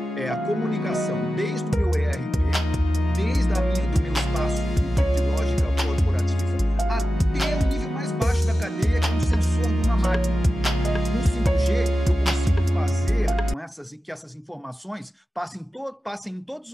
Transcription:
0.00 1.69 G#3 medium
0.11 1.71 D#3 medium
0.11 1.71 F#3 medium
0.11 1.71 B3 medium
0.11 1.71 F#4 medium
0.30 0.50 F5 medium
0.92 1.69 D#5 medium
1.73 2.12 D#2 loud
1.73 4.94 F3 medium
1.73 4.94 A#3 medium
1.73 3.34 D#4 medium
1.73 3.31 A#4 medium
1.73 kick loud
1.73 closed hi-hat medium
1.93 closed hi-hat medium
2.13 closed hi-hat medium
2.34 2.73 D#2 loud
2.34 kick medium
2.34 closed hi-hat medium
2.54 clap loud
2.54 closed hi-hat medium
2.74 3.33 D#2 loud
2.74 kick medium
2.74 closed hi-hat medium
2.95 closed hi-hat medium
3.15 closed hi-hat medium
3.35 3.93 A#1 loud
3.35 4.96 C#3 medium
3.35 8.18 G#3 medium
3.35 6.56 F4 medium
3.35 closed hi-hat medium
3.55 3.75 C#5 medium
3.55 closed hi-hat medium
3.75 closed hi-hat medium
3.96 4.74 A#1 loud
3.96 kick medium
3.96 closed hi-hat medium
4.16 clap loud
4.16 closed hi-hat medium
4.36 4.93 D#5 medium
4.36 closed hi-hat medium
4.57 closed hi-hat medium
4.77 4.96 A#1 loud
4.77 kick medium
4.77 closed hi-hat medium
4.97 5.55 C#2 loud
4.97 6.58 C#4 medium
4.97 6.56 C#5 loud
4.97 kick loud
4.97 closed hi-hat medium
5.17 closed hi-hat medium
5.37 closed hi-hat medium
5.58 5.97 C#2 medium
5.58 kick loud
5.58 closed hi-hat medium
5.78 clap loud
5.78 closed hi-hat medium
5.98 6.57 F2 loud
5.98 kick medium
5.98 closed hi-hat medium
6.19 closed hi-hat medium
6.39 closed hi-hat medium
6.59 7.18 G#1 loud
6.59 8.20 D#3 medium
6.59 8.20 F#3 medium
6.59 8.20 B3 medium
6.59 8.20 F#4 medium
6.59 closed hi-hat medium
6.79 6.98 F5 medium
6.79 closed hi-hat medium
7.00 closed hi-hat medium
7.20 7.59 G#1 loud
7.20 kick loud
7.20 closed hi-hat medium
7.41 8.18 D#5 medium
7.41 clap loud
7.41 closed hi-hat medium
7.61 7.80 G#1 loud
7.61 kick medium
7.61 closed hi-hat medium
7.71 closed hi-hat soft
8.21 8.60 D#2 loud
8.21 11.43 F3 medium
8.21 11.43 A#3 medium
8.21 9.82 D#4 medium
8.21 9.80 A#4 medium
8.21 kick loud
8.21 closed hi-hat medium
8.21 crash loud
8.42 closed hi-hat medium
8.62 closed hi-hat medium
8.82 9.21 D#2 loud
8.82 kick loud
8.82 closed hi-hat medium
9.03 clap loud
9.03 closed hi-hat medium
9.23 9.81 D#2 loud
9.23 kick loud
9.23 closed hi-hat medium
9.33 cross-stick medium
9.43 closed hi-hat medium
9.64 closed hi-hat medium
9.84 10.42 A#1 loud
9.84 11.44 C#3 medium
9.84 13.05 G#3 medium
9.84 13.05 F4 medium
9.84 closed hi-hat medium
10.04 10.23 C#5 medium
10.04 closed hi-hat medium
10.14 cross-stick loud
10.24 closed hi-hat medium
10.44 11.22 A#1 medium
10.44 kick loud
10.44 closed hi-hat medium
10.65 clap loud
10.65 closed hi-hat medium
10.85 11.42 D#5 medium
10.85 closed hi-hat medium
10.95 cross-stick medium
11.05 closed hi-hat medium
11.26 11.45 A#1 loud
11.26 kick loud
11.26 closed hi-hat medium
11.46 12.04 C#2 loud
11.46 13.07 C#4 medium
11.46 13.04 C#5 loud
11.46 kick loud
11.46 closed hi-hat medium
11.66 closed hi-hat medium
11.86 closed hi-hat medium
12.07 12.46 C#2 loud
12.07 kick loud
12.07 closed hi-hat medium
12.27 clap loud
12.27 closed hi-hat medium
12.47 13.05 F2 loud
12.47 kick loud
12.47 closed hi-hat medium
12.57 cross-stick medium
12.67 closed hi-hat medium
12.88 closed hi-hat medium
13.08 13.54 G#1 loud
13.08 13.54 D#3 medium
13.08 13.54 F#3 medium
13.08 13.54 G#3 medium
13.08 13.54 B3 medium
13.08 13.54 F#4 medium
13.08 closed hi-hat medium
13.28 13.47 F5 medium
13.28 closed hi-hat medium
13.39 cross-stick loud
13.48 closed hi-hat medium

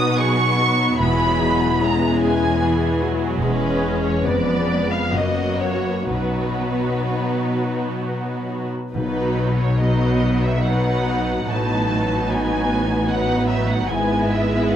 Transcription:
0.00 0.99 B2 medium
0.00 1.02 B2 soft
0.00 0.18 F#3 medium
0.00 0.95 F#3 soft
0.00 1.02 F#3 soft
0.00 3.42 B3 medium
0.00 0.56 D#4 soft
0.00 0.98 D#4 soft
0.00 0.15 F#4 soft
0.00 0.57 F#4 soft
0.00 0.16 B4 soft
0.00 2.19 B4 soft
0.00 0.16 D#6 medium
0.17 1.79 F#3 medium
0.17 1.02 F#4 soft
0.17 0.58 G#4 medium
0.17 0.98 C#6 medium
0.57 1.02 D#4 soft
0.57 0.99 F#4 medium
0.98 1.77 E1 medium
0.98 3.41 E2 medium
0.98 3.39 E2 medium
0.98 5.13 G#3 soft
0.98 1.39 E4 medium
0.98 3.26 E4 medium
0.98 1.79 G#4 soft
0.98 1.79 B5 medium
1.39 3.45 B2 soft
1.39 1.81 D#4 medium
1.80 2.62 G#3 medium
1.80 2.61 C#4 soft
1.80 3.00 E4 soft
1.80 3.40 G#4 medium
1.80 2.22 A#5 medium
2.20 3.45 B4 soft
2.20 3.01 G#5 medium
2.60 3.02 E3 medium
2.60 4.22 B3 medium
2.60 3.82 G#4 soft
3.01 3.42 F#3 medium
3.01 4.28 E4 soft
3.41 4.20 E1 medium
3.41 4.28 E2 medium
3.41 4.24 E2 medium
3.41 4.22 G#3 medium
3.41 4.24 C#4 medium
3.41 4.23 C#4 medium
3.41 4.22 G#4 soft
3.41 4.00 B4 medium
3.82 4.28 C#4 soft
3.82 4.67 G#4 soft
4.04 4.25 C#5 medium
4.24 5.09 F1 medium
4.24 5.16 F2 soft
4.24 5.14 F2 soft
4.24 5.11 G#3 soft
4.24 6.06 B3 soft
4.24 5.11 B3 soft
4.24 5.13 B3 soft
4.24 5.13 B4 soft
4.24 4.91 D5 medium
4.67 5.16 B3 soft
4.67 5.17 G#4 soft
4.90 5.13 F5 medium
5.12 6.06 F#1 soft
5.12 6.14 F#2 soft
5.12 6.10 F#2 soft
5.12 6.07 F#3 soft
5.12 8.57 F#3 medium
5.12 6.10 A#3 soft
5.12 6.08 F#4 soft
5.12 5.60 D#5 medium
5.58 6.14 C#4 soft
5.58 8.01 F#4 soft
5.58 6.09 C#5 medium
6.08 7.05 B1 soft
6.08 8.93 B2 soft
6.08 8.70 B2 soft
6.08 8.69 F#3 soft
6.08 8.69 B3 soft
6.08 8.74 D#4 soft
6.08 8.58 D#4 soft
6.08 8.70 F#4 soft
6.08 8.46 B4 medium
6.60 9.35 F#3 soft
7.09 8.47 D#4 soft
7.56 10.19 B4 soft
8.02 10.60 F#4 soft
8.49 9.78 D#4 soft
8.92 11.43 B1 soft
8.92 11.50 B2 soft
8.92 11.43 B2 medium
8.92 10.17 B2 medium
8.92 9.76 F#3 soft
8.92 11.43 F#3 soft
8.92 9.75 B3 soft
8.92 9.75 D#4 soft
8.92 13.86 D#4 soft
8.92 9.74 B4 soft
8.96 9.55 B4 medium
9.36 13.26 F#3 soft
9.59 9.79 C#5 medium
9.77 10.61 F#3 soft
9.77 10.61 B3 soft
9.77 10.59 D#4 soft
9.77 11.03 D#4 soft
9.77 10.60 B4 soft
9.77 10.42 D#5 medium
10.20 12.67 B4 soft
10.44 10.63 E5 medium
10.61 11.45 F#3 soft
10.61 11.46 B3 soft
10.61 11.45 D#4 soft
10.61 13.07 F#4 soft
10.61 11.45 B4 medium
10.61 11.48 F#5 medium
11.04 12.27 D#4 soft
11.45 13.86 A1 soft
11.45 13.93 A2 soft
11.45 13.86 A2 soft
11.45 13.06 F#3 medium
11.45 14.76 B3 soft
11.45 13.07 B3 medium
11.45 13.06 D#4 soft
11.45 13.06 B4 soft
11.50 12.30 A5 medium
11.88 13.93 A3 soft
12.28 13.47 D#4 soft
12.28 13.10 G#5 medium
12.69 14.76 B4 soft
13.08 13.89 F#3 soft
13.08 13.89 B3 soft
13.08 13.89 D#4 medium
13.08 13.93 F#4 soft
13.08 13.88 B4 soft
13.08 13.49 F#5 medium
13.48 13.93 D#4 soft
13.48 13.68 E5 medium
13.69 13.90 F#5 medium
13.87 14.76 G#1 medium
13.87 14.76 G#2 medium
13.87 14.76 G#3 medium
13.87 14.76 B3 medium
13.87 14.76 E4 soft
13.87 14.30 G#5 medium
13.91 14.76 E4 medium
13.91 14.76 B4 medium
14.31 14.76 G#3 soft
14.31 14.73 E5 medium
14.71 14.76 F#5 medium

